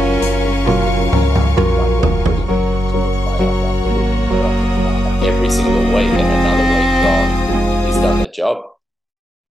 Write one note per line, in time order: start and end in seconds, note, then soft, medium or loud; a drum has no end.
0.00 0.18 F#1 loud
0.00 0.21 F#3 medium
0.00 2.46 F#3 medium
0.00 0.22 C#4 medium
0.00 1.60 C#4 medium
0.00 0.21 F4 medium
0.00 0.64 F4 soft
0.00 0.64 F#4 soft
0.00 0.19 A#4 loud
0.00 0.65 A#4 medium
0.00 2.45 A#4 medium
0.00 2.45 F5 medium
0.00 2.46 G#5 medium
0.00 2.45 C#6 medium
0.21 1.09 F#1 medium
0.21 0.66 C#4 medium
0.21 0.67 F4 medium
0.21 0.67 A#4 medium
0.21 closed hi-hat medium
0.66 1.12 F#3 medium
0.66 1.13 C#4 medium
0.66 1.55 F4 medium
0.66 1.12 F4 medium
0.66 1.55 F#4 soft
0.66 1.55 A#4 medium
0.66 1.11 A#4 medium
0.66 high tom medium
1.12 1.55 C#2 medium
1.12 1.56 C#4 soft
1.12 1.57 F4 medium
1.12 1.57 A#4 medium
1.12 mid tom medium
1.35 mid tom medium
1.57 2.00 A#1 medium
1.57 2.48 F#3 medium
1.57 2.48 C#4 medium
1.57 2.46 F4 medium
1.57 2.49 F4 loud
1.57 2.46 F#4 soft
1.57 2.46 A#4 medium
1.57 2.49 A#4 medium
1.57 mid tom medium
2.03 2.46 F1 medium
2.03 floor tom medium
2.26 floor tom medium
2.48 3.81 F#1 loud
2.48 2.94 F#3 medium
2.48 2.93 F#3 soft
2.48 2.94 C#4 medium
2.48 2.94 F#4 medium
2.48 6.09 A#4 medium
2.48 2.92 A#4 medium
2.48 6.09 C#5 medium
2.48 6.09 F#5 medium
2.48 4.28 C#6 medium
2.94 3.38 F#3 soft
2.94 3.38 C#4 soft
2.94 3.39 F#4 soft
2.94 3.39 A#4 soft
3.39 3.85 F#3 medium
3.39 3.84 F#3 soft
3.39 3.85 C#4 medium
3.39 3.84 F#4 medium
3.39 3.83 A#4 medium
3.85 4.27 G#1 medium
3.85 4.29 F#3 soft
3.85 5.18 A#3 medium
3.85 4.29 C#4 soft
3.85 4.30 F#4 soft
3.85 4.30 A#4 soft
4.29 5.63 F#1 medium
4.29 5.20 F#3 soft
4.29 4.75 F#3 medium
4.29 5.20 C#4 soft
4.29 5.21 F#4 medium
4.29 5.21 A#4 medium
4.29 8.25 D#6 medium
4.77 5.20 F#3 soft
5.21 5.67 F#3 medium
5.21 5.65 F#3 soft
5.21 6.17 A#3 medium
5.21 5.67 C#4 medium
5.21 5.66 F#4 medium
5.21 5.65 A#4 medium
5.66 6.10 D#1 medium
5.66 6.11 F#3 soft
5.66 6.12 C#4 soft
5.66 6.12 F#4 soft
5.66 6.12 A#4 soft
6.11 7.45 F1 loud
6.11 6.58 F3 medium
6.11 6.57 F3 medium
6.11 6.58 G#3 medium
6.11 6.58 C4 medium
6.11 7.54 C4 loud
6.11 6.57 D#4 medium
6.11 6.55 G#4 medium
6.11 8.25 C5 medium
6.11 8.25 F5 medium
6.11 8.25 G#5 medium
6.57 7.03 F3 soft
6.57 7.02 C4 soft
6.57 7.02 D#4 soft
6.57 7.02 G#4 soft
7.02 7.48 F3 medium
7.02 7.48 F3 soft
7.02 7.49 G#3 medium
7.02 7.48 C4 medium
7.02 7.48 D#4 medium
7.02 7.46 G#4 medium
7.48 8.25 F1 medium
7.48 7.94 F3 soft
7.48 7.94 C4 soft
7.48 7.95 D#4 soft
7.48 7.94 G#4 soft
7.52 8.25 G#3 medium
7.94 8.25 F3 medium
7.94 8.25 G#3 medium
7.94 8.25 C4 medium
7.94 8.25 D#4 soft
7.94 8.25 G#4 medium